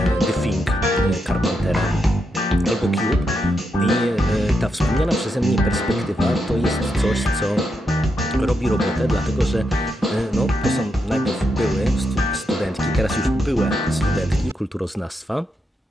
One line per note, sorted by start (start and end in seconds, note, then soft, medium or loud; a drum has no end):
0.00 0.11 F3 medium
0.00 0.11 A#3 loud
0.00 0.11 D4 medium
0.00 0.11 G4 loud
0.06 0.48 C4 medium
0.06 0.48 C5 medium
0.06 kick loud
0.20 muted fingered electric bass stroke medium
0.20 muted clean electric guitar stroke soft
0.20 snare loud
0.20 closed hi-hat loud
0.20 high conga medium
0.36 0.61 D2 medium
0.36 muted clean electric guitar stroke soft
0.51 closed hi-hat medium
0.67 0.81 F3 medium
0.67 0.82 A#3 medium
0.67 0.82 D4 medium
0.67 0.82 G4 medium
0.67 kick medium
0.67 low conga medium
0.82 1.03 F3 medium
0.82 1.06 A#3 loud
0.82 1.03 A#3 loud
0.82 1.03 D4 medium
0.82 1.03 G4 loud
0.82 1.06 A#4 loud
0.82 muted fingered electric bass stroke medium
0.82 closed hi-hat loud
0.82 muted conga medium
0.82 low conga medium
0.97 1.10 G2 medium
0.97 kick medium
1.12 muted clean electric guitar stroke soft
1.12 closed hi-hat medium
1.12 muted conga medium
1.28 1.40 A#1 medium
1.28 1.42 F3 soft
1.28 1.41 A#3 medium
1.28 1.41 D4 medium
1.28 1.41 G4 medium
1.28 kick medium
1.43 snare loud
1.43 closed hi-hat medium
1.43 high conga medium
1.60 1.74 G1 medium
1.60 muted clean electric guitar stroke medium
1.73 1.87 A1 loud
1.73 1.95 F3 medium
1.73 1.90 A#3 medium
1.73 1.90 D4 medium
1.73 1.89 G4 medium
1.73 snare soft
1.73 open hi-hat medium
1.73 high conga medium
1.91 2.02 G#1 loud
1.91 muted clean electric guitar stroke medium
2.04 2.18 G1 loud
2.04 kick loud
2.04 closed hi-hat loud
2.34 2.53 F3 loud
2.34 2.53 A#3 medium
2.34 2.53 D4 loud
2.34 2.53 G4 loud
2.34 closed hi-hat medium
2.34 muted conga soft
2.51 2.63 F2 medium
2.51 kick loud
2.65 muted fingered electric bass stroke medium
2.65 snare loud
2.65 closed hi-hat loud
2.65 high conga medium
2.82 2.94 G2 loud
2.82 muted clean electric guitar stroke soft
2.96 3.14 F3 medium
2.96 3.12 A#3 medium
2.96 3.12 D4 loud
2.96 3.11 G4 loud
2.96 closed hi-hat medium
3.12 3.24 D2 medium
3.12 muted clean electric guitar stroke soft
3.12 kick loud
3.12 low conga medium
3.27 3.48 F3 medium
3.27 3.48 A#3 medium
3.27 3.48 D4 loud
3.27 3.48 G4 loud
3.27 muted fingered electric bass stroke medium
3.27 closed hi-hat loud
3.27 muted conga medium
3.27 low conga medium
3.43 3.55 F2 medium
3.57 muted clean electric guitar stroke soft
3.57 closed hi-hat medium
3.57 muted conga medium
3.73 3.86 G2 medium
3.73 3.86 F3 medium
3.73 3.86 A#3 medium
3.73 3.86 D4 soft
3.73 3.86 G4 medium
3.88 4.05 F3 loud
3.88 4.04 A#3 loud
3.88 4.04 D4 loud
3.88 4.04 G4 loud
3.88 snare loud
3.88 closed hi-hat medium
3.88 high conga medium
4.05 muted clean electric guitar stroke soft
4.18 4.32 G1 medium
4.18 4.33 F3 medium
4.18 4.33 A#3 medium
4.18 4.33 D4 medium
4.18 4.33 G4 medium
4.18 kick medium
4.18 snare soft
4.18 open hi-hat medium
4.18 high conga medium
4.35 4.47 B1 medium
4.35 muted clean electric guitar stroke medium
4.49 4.63 A#1 loud
4.49 kick loud
4.49 closed hi-hat loud
4.80 4.94 D2 medium
4.80 5.01 G#3 medium
4.80 5.01 C4 medium
4.80 5.01 D4 medium
4.80 5.01 G4 medium
4.80 kick loud
4.80 closed hi-hat medium
4.80 muted conga medium
4.97 kick medium
5.11 muted clean electric guitar stroke soft
5.11 snare loud
5.11 closed hi-hat loud
5.11 high conga medium
5.27 muted clean electric guitar stroke soft
5.42 5.67 G2 medium
5.42 closed hi-hat medium
5.57 5.71 G#3 medium
5.57 5.71 C4 medium
5.57 5.71 D4 medium
5.57 5.72 G4 medium
5.57 kick loud
5.57 low conga medium
5.72 5.89 G#3 medium
5.72 5.89 C4 medium
5.72 5.90 D4 medium
5.72 5.90 G4 loud
5.72 muted fingered electric bass stroke medium
5.72 snare medium
5.72 muted conga medium
5.72 low conga medium
5.88 6.00 A#2 loud
5.88 snare medium
6.02 muted clean electric guitar stroke soft
6.02 muted conga medium
6.18 6.31 F2 loud
6.18 6.31 G#3 soft
6.18 6.31 C4 soft
6.18 6.31 D4 medium
6.18 6.31 G4 medium
6.18 snare medium
6.33 muted clean electric guitar stroke medium
6.33 snare medium
6.33 high conga medium
6.49 6.62 D2 medium
6.49 muted clean electric guitar stroke soft
6.63 6.77 D2 loud
6.63 6.81 G#3 medium
6.63 6.79 C4 medium
6.63 6.79 D4 medium
6.63 6.79 G4 medium
6.63 snare loud
6.63 high conga medium
6.80 6.92 C#2 medium
6.80 muted clean electric guitar stroke soft
6.80 snare medium
6.95 7.20 C2 loud
6.95 kick loud
6.95 crash loud
6.95 muted conga soft
7.25 7.42 D#3 loud
7.25 7.43 A#3 medium
7.25 7.43 D4 medium
7.25 7.43 G4 loud
7.25 kick loud
7.25 closed hi-hat medium
7.25 muted conga soft
7.42 muted fingered electric bass stroke soft
7.42 closed hi-hat medium
7.57 snare loud
7.57 high conga medium
7.72 muted clean electric guitar stroke soft
7.72 muted fingered electric bass stroke soft
7.72 closed hi-hat soft
7.87 8.00 D#2 medium
7.87 8.04 D#3 medium
7.87 8.03 A#3 medium
7.87 8.02 D4 medium
7.87 8.02 G4 medium
7.87 closed hi-hat medium
8.03 muted clean electric guitar stroke soft
8.03 kick loud
8.03 closed hi-hat soft
8.03 low conga medium
8.17 8.35 D#3 medium
8.17 8.35 A#3 medium
8.17 8.35 D4 medium
8.17 8.35 G4 medium
8.17 muted fingered electric bass stroke soft
8.17 closed hi-hat loud
8.17 muted conga soft
8.17 low conga medium
8.34 8.46 C3 medium
8.34 kick medium
8.34 closed hi-hat soft
8.48 muted clean electric guitar stroke soft
8.48 kick medium
8.48 closed hi-hat medium
8.48 muted conga medium
8.63 8.77 C2 medium
8.63 8.77 D#3 soft
8.63 8.77 A#3 medium
8.63 8.76 D4 medium
8.63 8.76 G4 medium
8.63 closed hi-hat soft
8.79 8.96 D#3 medium
8.79 8.95 A#3 loud
8.79 8.95 D4 loud
8.79 8.95 G4 loud
8.79 snare medium
8.79 high conga medium
8.95 9.10 D#2 medium
8.95 muted clean electric guitar stroke soft
8.95 closed hi-hat soft
8.95 high conga soft
9.09 9.23 D2 loud
9.09 9.23 D#3 medium
9.09 9.24 A#3 medium
9.09 9.24 D4 medium
9.09 9.24 G4 medium
9.09 kick medium
9.09 snare soft
9.09 open hi-hat medium
9.09 high conga medium
9.25 9.41 C#2 medium
9.25 muted clean electric guitar stroke soft
9.25 closed hi-hat soft
9.40 9.66 C2 loud
9.40 kick loud
9.40 closed hi-hat medium
9.71 9.88 D#3 medium
9.71 9.89 A#3 loud
9.71 9.89 D4 loud
9.71 9.89 G4 loud
9.71 kick medium
9.71 closed hi-hat medium
9.71 muted conga medium
9.87 muted fingered electric bass stroke soft
9.87 closed hi-hat medium
10.02 muted clean electric guitar stroke soft
10.02 snare loud
10.02 high conga medium
10.18 muted clean electric guitar stroke medium
10.18 muted fingered electric bass stroke soft
10.18 closed hi-hat soft
10.33 10.46 C2 medium
10.33 closed hi-hat medium
10.49 10.62 D#3 medium
10.49 10.62 A#3 medium
10.49 10.63 D4 medium
10.49 10.63 G4 medium
10.49 kick loud
10.49 closed hi-hat medium
10.63 10.77 C3 loud
10.63 10.80 D#3 loud
10.63 10.80 A#3 loud
10.63 10.81 D4 medium
10.63 10.81 G4 medium
10.63 closed hi-hat loud
10.63 muted conga soft
10.63 low conga medium
10.80 closed hi-hat soft
10.94 muted clean electric guitar stroke soft
10.94 muted fingered electric bass stroke soft
10.94 kick medium
10.94 closed hi-hat medium
10.94 muted conga medium
11.10 11.23 C3 medium
11.10 11.23 D#3 medium
11.10 11.23 A#3 medium
11.10 11.22 D4 medium
11.10 11.22 G4 medium
11.10 closed hi-hat medium
11.25 snare medium
11.25 high conga medium
11.41 11.53 C2 medium
11.41 muted clean electric guitar stroke soft
11.41 kick medium
11.41 closed hi-hat soft
11.41 high conga medium
11.55 11.69 D2 loud
11.55 11.73 D#3 medium
11.55 11.71 A#3 medium
11.55 11.71 D4 medium
11.55 11.70 G4 medium
11.55 snare soft
11.55 open hi-hat medium
11.55 high conga medium
11.71 11.87 C#2 loud
11.71 muted clean electric guitar stroke soft
11.71 closed hi-hat soft
11.86 12.11 C2 loud
11.86 kick loud
11.86 closed hi-hat medium
11.86 muted conga soft
12.03 closed hi-hat soft
12.17 12.34 D#3 medium
12.17 12.34 A#3 medium
12.17 12.34 D4 medium
12.17 12.34 G4 loud
12.17 kick loud
12.17 closed hi-hat medium
12.17 muted conga soft
12.33 muted fingered electric bass stroke medium
12.33 closed hi-hat medium
12.49 snare loud
12.49 high conga medium
12.64 muted fingered electric bass stroke soft
12.64 muted clean electric guitar stroke medium
12.79 12.92 D#2 medium
12.79 12.96 D#3 medium
12.79 12.94 A#3 loud
12.79 12.94 D4 medium
12.79 12.93 G4 medium
12.79 closed hi-hat medium
12.94 muted clean electric guitar stroke soft
12.94 kick loud
12.94 snare soft
12.94 closed hi-hat soft
12.94 low conga medium
13.09 13.26 D#3 medium
13.09 13.26 A#3 medium
13.09 13.26 D4 medium
13.09 13.27 G4 medium
13.09 muted fingered electric bass stroke medium
13.09 closed hi-hat medium
13.09 muted conga medium
13.09 low conga medium
13.25 13.37 C3 medium
13.25 kick medium
13.40 muted clean electric guitar stroke soft
13.40 kick medium
13.40 closed hi-hat medium
13.40 muted conga medium
13.56 13.68 C2 medium
13.56 13.69 D#3 soft
13.56 13.69 A#3 medium
13.56 13.68 D4 medium
13.56 13.68 G4 medium
13.56 closed hi-hat soft
13.70 13.87 D#3 medium
13.70 13.87 A#3 medium
13.70 13.87 D4 loud
13.70 13.86 G4 loud
13.70 snare medium
13.70 high conga medium
13.86 13.98 D#2 medium
13.86 muted clean electric guitar stroke medium
13.86 closed hi-hat soft
13.86 high conga soft
14.01 14.18 G1 loud
14.01 14.15 D#3 medium
14.01 14.15 A#3 medium
14.01 14.15 D4 medium
14.01 14.15 G4 medium
14.01 kick medium
14.01 snare soft
14.01 open hi-hat medium
14.01 high conga medium
14.17 14.32 F#1 medium
14.17 muted clean electric guitar stroke soft
14.17 closed hi-hat soft
14.32 14.52 F1 loud
14.32 kick loud
14.32 closed hi-hat medium
14.32 muted conga soft
14.48 14.52 D#3 medium
14.48 14.52 C4 medium
14.48 14.52 A4 medium